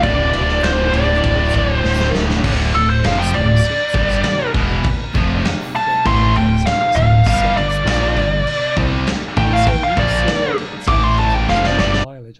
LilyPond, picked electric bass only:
\new Staff \with { instrumentName = "Picked electric bass" } { \clef bass \time 4/4 \key c \major \tempo 4 = 100 d,,8 d,,8 d,,8 d,,8 d,,8 d,,8 d,,8 d,,8 | \key d \minor d,,8 d,,8 f,,8 d,,8 r8 g,,8 r8 e,,8 | r8 f,,8 r4 a,,8 d,,8 r8 d,,8 | g,,8 g,,8 bes,,8 g,,8 r8 c,8 r8 a,,8 |
r8 bes,,8 r4 a,,4 f,,8 g,,8 | }